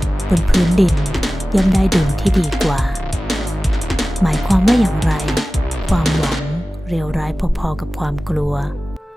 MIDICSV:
0, 0, Header, 1, 3, 480
1, 0, Start_track
1, 0, Tempo, 344828
1, 1232, Time_signature, 4, 2, 24, 8
1, 12479, End_track
2, 0, Start_track
2, 0, Title_t, "Detuned saw bass"
2, 0, Program_c, 0, 39
2, 0, Note_on_c, 0, 31, 100
2, 1213, Note_off_c, 0, 31, 0
2, 1232, Note_on_c, 0, 32, 97
2, 1453, Note_off_c, 0, 32, 0
2, 1472, Note_on_c, 0, 27, 99
2, 2653, Note_off_c, 0, 27, 0
2, 2671, Note_on_c, 0, 32, 96
2, 3372, Note_off_c, 0, 32, 0
2, 3392, Note_on_c, 0, 32, 97
2, 3613, Note_off_c, 0, 32, 0
2, 3632, Note_on_c, 0, 27, 100
2, 4333, Note_off_c, 0, 27, 0
2, 4352, Note_on_c, 0, 32, 97
2, 5053, Note_off_c, 0, 32, 0
2, 5071, Note_on_c, 0, 32, 94
2, 5293, Note_off_c, 0, 32, 0
2, 5311, Note_on_c, 0, 27, 101
2, 6492, Note_off_c, 0, 27, 0
2, 6511, Note_on_c, 0, 32, 99
2, 7212, Note_off_c, 0, 32, 0
2, 7232, Note_on_c, 0, 32, 103
2, 7453, Note_off_c, 0, 32, 0
2, 7712, Note_on_c, 0, 36, 93
2, 8173, Note_off_c, 0, 36, 0
2, 8192, Note_on_c, 0, 36, 95
2, 8653, Note_off_c, 0, 36, 0
2, 8672, Note_on_c, 0, 32, 98
2, 8893, Note_off_c, 0, 32, 0
2, 8912, Note_on_c, 0, 31, 79
2, 12479, Note_off_c, 0, 31, 0
2, 12479, End_track
3, 0, Start_track
3, 0, Title_t, "Drums"
3, 32, Note_on_c, 9, 36, 108
3, 33, Note_on_c, 9, 42, 92
3, 171, Note_off_c, 9, 36, 0
3, 172, Note_off_c, 9, 42, 0
3, 273, Note_on_c, 9, 42, 78
3, 412, Note_off_c, 9, 42, 0
3, 512, Note_on_c, 9, 36, 65
3, 513, Note_on_c, 9, 42, 94
3, 651, Note_off_c, 9, 36, 0
3, 652, Note_off_c, 9, 42, 0
3, 753, Note_on_c, 9, 38, 127
3, 753, Note_on_c, 9, 42, 74
3, 873, Note_off_c, 9, 38, 0
3, 873, Note_on_c, 9, 38, 41
3, 892, Note_off_c, 9, 42, 0
3, 993, Note_on_c, 9, 46, 82
3, 1012, Note_off_c, 9, 38, 0
3, 1132, Note_off_c, 9, 46, 0
3, 1232, Note_on_c, 9, 36, 123
3, 1233, Note_on_c, 9, 42, 77
3, 1353, Note_on_c, 9, 40, 32
3, 1371, Note_off_c, 9, 36, 0
3, 1372, Note_off_c, 9, 42, 0
3, 1472, Note_on_c, 9, 42, 94
3, 1492, Note_off_c, 9, 40, 0
3, 1592, Note_on_c, 9, 36, 67
3, 1592, Note_on_c, 9, 40, 54
3, 1612, Note_off_c, 9, 42, 0
3, 1712, Note_on_c, 9, 38, 120
3, 1712, Note_on_c, 9, 42, 75
3, 1731, Note_off_c, 9, 36, 0
3, 1731, Note_off_c, 9, 40, 0
3, 1852, Note_off_c, 9, 38, 0
3, 1852, Note_off_c, 9, 42, 0
3, 1952, Note_on_c, 9, 42, 91
3, 2091, Note_off_c, 9, 42, 0
3, 2193, Note_on_c, 9, 38, 36
3, 2193, Note_on_c, 9, 42, 78
3, 2332, Note_off_c, 9, 38, 0
3, 2332, Note_off_c, 9, 42, 0
3, 2432, Note_on_c, 9, 36, 110
3, 2433, Note_on_c, 9, 42, 97
3, 2572, Note_off_c, 9, 36, 0
3, 2572, Note_off_c, 9, 42, 0
3, 2672, Note_on_c, 9, 38, 120
3, 2672, Note_on_c, 9, 42, 79
3, 2811, Note_off_c, 9, 38, 0
3, 2811, Note_off_c, 9, 42, 0
3, 2912, Note_on_c, 9, 46, 83
3, 3051, Note_off_c, 9, 46, 0
3, 3152, Note_on_c, 9, 36, 121
3, 3152, Note_on_c, 9, 42, 83
3, 3273, Note_on_c, 9, 40, 32
3, 3292, Note_off_c, 9, 36, 0
3, 3292, Note_off_c, 9, 42, 0
3, 3392, Note_on_c, 9, 42, 94
3, 3412, Note_off_c, 9, 40, 0
3, 3512, Note_on_c, 9, 40, 57
3, 3531, Note_off_c, 9, 42, 0
3, 3632, Note_on_c, 9, 38, 110
3, 3632, Note_on_c, 9, 42, 79
3, 3652, Note_off_c, 9, 40, 0
3, 3771, Note_off_c, 9, 38, 0
3, 3771, Note_off_c, 9, 42, 0
3, 3871, Note_on_c, 9, 42, 96
3, 3872, Note_on_c, 9, 36, 99
3, 4011, Note_off_c, 9, 36, 0
3, 4011, Note_off_c, 9, 42, 0
3, 4112, Note_on_c, 9, 42, 79
3, 4251, Note_off_c, 9, 42, 0
3, 4351, Note_on_c, 9, 42, 97
3, 4352, Note_on_c, 9, 36, 60
3, 4490, Note_off_c, 9, 42, 0
3, 4491, Note_off_c, 9, 36, 0
3, 4591, Note_on_c, 9, 38, 117
3, 4591, Note_on_c, 9, 42, 80
3, 4711, Note_off_c, 9, 38, 0
3, 4711, Note_on_c, 9, 38, 37
3, 4730, Note_off_c, 9, 42, 0
3, 4830, Note_on_c, 9, 46, 87
3, 4850, Note_off_c, 9, 38, 0
3, 4969, Note_off_c, 9, 46, 0
3, 5070, Note_on_c, 9, 42, 85
3, 5072, Note_on_c, 9, 36, 116
3, 5191, Note_on_c, 9, 40, 32
3, 5209, Note_off_c, 9, 42, 0
3, 5211, Note_off_c, 9, 36, 0
3, 5310, Note_on_c, 9, 42, 103
3, 5330, Note_off_c, 9, 40, 0
3, 5430, Note_on_c, 9, 40, 59
3, 5431, Note_on_c, 9, 36, 59
3, 5449, Note_off_c, 9, 42, 0
3, 5550, Note_on_c, 9, 38, 110
3, 5550, Note_on_c, 9, 42, 81
3, 5569, Note_off_c, 9, 40, 0
3, 5570, Note_off_c, 9, 36, 0
3, 5690, Note_off_c, 9, 38, 0
3, 5690, Note_off_c, 9, 42, 0
3, 5790, Note_on_c, 9, 42, 101
3, 5930, Note_off_c, 9, 42, 0
3, 6030, Note_on_c, 9, 38, 35
3, 6030, Note_on_c, 9, 42, 84
3, 6170, Note_off_c, 9, 38, 0
3, 6170, Note_off_c, 9, 42, 0
3, 6270, Note_on_c, 9, 42, 102
3, 6271, Note_on_c, 9, 36, 100
3, 6410, Note_off_c, 9, 36, 0
3, 6410, Note_off_c, 9, 42, 0
3, 6511, Note_on_c, 9, 38, 112
3, 6511, Note_on_c, 9, 42, 84
3, 6650, Note_off_c, 9, 38, 0
3, 6650, Note_off_c, 9, 42, 0
3, 6751, Note_on_c, 9, 46, 89
3, 6891, Note_off_c, 9, 46, 0
3, 6991, Note_on_c, 9, 36, 115
3, 6991, Note_on_c, 9, 42, 85
3, 7112, Note_on_c, 9, 40, 34
3, 7130, Note_off_c, 9, 36, 0
3, 7130, Note_off_c, 9, 42, 0
3, 7232, Note_on_c, 9, 42, 101
3, 7251, Note_off_c, 9, 40, 0
3, 7352, Note_on_c, 9, 40, 60
3, 7371, Note_off_c, 9, 42, 0
3, 7472, Note_on_c, 9, 38, 112
3, 7472, Note_on_c, 9, 42, 83
3, 7491, Note_off_c, 9, 40, 0
3, 7611, Note_off_c, 9, 38, 0
3, 7611, Note_off_c, 9, 42, 0
3, 7712, Note_on_c, 9, 36, 98
3, 7713, Note_on_c, 9, 42, 99
3, 7851, Note_off_c, 9, 36, 0
3, 7852, Note_off_c, 9, 42, 0
3, 7952, Note_on_c, 9, 42, 87
3, 8092, Note_off_c, 9, 42, 0
3, 8192, Note_on_c, 9, 36, 60
3, 8193, Note_on_c, 9, 42, 108
3, 8331, Note_off_c, 9, 36, 0
3, 8332, Note_off_c, 9, 42, 0
3, 8432, Note_on_c, 9, 38, 122
3, 8432, Note_on_c, 9, 42, 84
3, 8552, Note_off_c, 9, 38, 0
3, 8552, Note_on_c, 9, 38, 55
3, 8571, Note_off_c, 9, 42, 0
3, 8673, Note_off_c, 9, 38, 0
3, 8673, Note_on_c, 9, 38, 82
3, 8673, Note_on_c, 9, 46, 86
3, 8793, Note_off_c, 9, 38, 0
3, 8793, Note_on_c, 9, 38, 81
3, 8812, Note_off_c, 9, 46, 0
3, 8932, Note_off_c, 9, 38, 0
3, 12479, End_track
0, 0, End_of_file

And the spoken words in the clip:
บนพื้นดินย่อมได้ดุลที่ดีกว่าหมายความว่าอย่างไรความหวังเร็วร้ายพอๆกับความกลัว